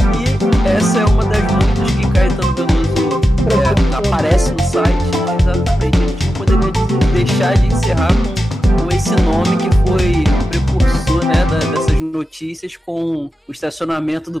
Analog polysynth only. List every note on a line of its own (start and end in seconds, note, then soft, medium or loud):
0.00 0.13 F3 loud
0.00 0.13 A3 medium
0.00 0.13 B3 medium
0.00 0.13 G4 loud
0.40 0.77 F3 medium
0.40 0.77 A3 medium
0.40 0.77 B3 medium
0.40 0.77 G4 loud
0.79 1.18 F3 medium
0.79 1.18 A3 medium
0.79 1.18 B3 medium
0.79 1.18 G4 medium
1.21 1.29 F3 medium
1.21 1.29 A3 medium
1.21 1.29 B3 medium
1.21 1.29 G4 medium
1.34 1.72 F3 medium
1.34 1.72 A3 medium
1.34 1.72 B3 medium
1.34 1.72 G4 loud
1.75 1.88 F3 medium
1.75 1.88 A3 medium
1.75 1.88 B3 medium
1.75 1.88 G4 medium
2.15 2.29 E3 medium
2.15 2.29 B3 medium
2.15 2.29 C4 medium
2.15 2.30 G4 loud
2.56 2.93 E3 medium
2.56 2.93 C4 medium
2.56 2.93 G4 loud
2.96 3.34 E3 medium
2.96 3.35 G4 medium
3.38 3.45 E3 medium
3.38 3.45 B3 medium
3.38 3.46 C4 medium
3.38 3.46 G4 medium
3.77 3.91 E3 medium
3.77 3.92 B3 medium
3.77 3.92 C4 medium
3.77 3.92 G4 loud
4.31 4.45 F3 loud
4.31 4.46 C4 medium
4.31 4.46 D4 medium
4.31 4.46 A4 loud
4.72 5.09 F3 medium
4.72 5.09 C4 medium
4.72 5.09 D4 medium
4.72 5.10 A4 loud
5.12 5.50 F3 medium
5.12 5.50 C4 medium
5.12 5.51 D4 medium
5.12 5.51 A4 medium
5.54 5.61 F3 medium
5.54 5.61 C4 medium
5.54 5.62 D4 medium
5.54 5.62 A4 medium
5.93 6.07 F3 medium
5.93 6.08 C4 medium
5.93 6.08 D4 medium
5.93 6.08 A4 loud
6.47 6.61 C3 loud
6.47 6.62 A3 medium
6.47 6.62 B3 medium
6.47 6.62 G4 loud
6.89 7.25 C3 medium
6.89 7.26 A3 medium
6.89 7.26 B3 medium
6.89 7.26 G4 medium
7.28 7.66 C3 medium
7.28 7.67 A3 medium
7.28 7.67 B3 medium
7.28 7.67 G4 medium
7.70 7.78 C3 medium
7.70 7.78 A3 medium
7.70 7.78 B3 medium
7.70 7.78 G4 medium
8.10 8.24 C3 medium
8.10 8.24 A3 medium
8.10 8.24 B3 medium
8.10 8.24 G4 loud
8.63 8.78 F3 loud
8.63 8.78 A3 medium
8.63 8.78 B3 medium
8.63 8.78 G4 loud
9.05 9.42 F3 medium
9.05 9.42 A3 medium
9.05 9.42 B3 medium
9.05 9.42 G4 loud
9.44 9.83 F3 medium
9.44 9.83 A3 medium
9.44 9.83 B3 medium
9.44 9.83 G4 medium
9.86 9.94 F3 medium
9.86 9.94 A3 medium
9.86 9.94 B3 medium
9.86 9.94 G4 medium
10.26 10.40 F3 medium
10.26 10.40 A3 medium
10.26 10.40 B3 medium
10.26 10.40 G4 loud
10.80 10.94 E3 medium
10.80 10.94 B3 medium
10.80 10.94 C4 medium
10.80 10.94 G4 loud
11.21 11.58 E3 medium
11.21 11.58 C4 medium
11.21 11.58 G4 loud
11.61 11.99 E3 medium
11.61 11.99 G4 medium